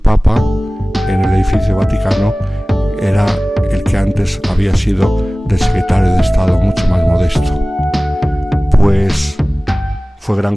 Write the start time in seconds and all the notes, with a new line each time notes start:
0.36 G1 A3 D4 G4 A4, kick
0.80 G1
0.94 G1 G5, snare
1.24 G1, kick
1.53 G1 E5, kick
1.82 G1, kick
2.11 G1 D5, snare
2.40 G1
2.69 G1 A3 D4 G4 A4 D5, kick
3.13 G1
3.27 G1, snare
3.57 G1, kick
3.86 G1, kick
4.15 G1
4.44 G1, snare
4.73 G1, kick
5.02 A1 A3 C4 E4 A4, kick
5.46 A1
5.61 A1 F#5, snare
5.89 A1, kick
6.19 A1 E5, kick
6.48 A1 A3 C4 E4 A4, kick
6.77 A1 E5, snare
7.06 A1
7.35 D2 A3 D4 F#4 A4 F#5, kick
7.79 D2
7.93 D2, snare
8.22 D2, kick
8.52 D2, kick
8.81 D2
9.10 D2, snare
9.39 D2, kick
9.68 G1 G5, snare, clap, floor tom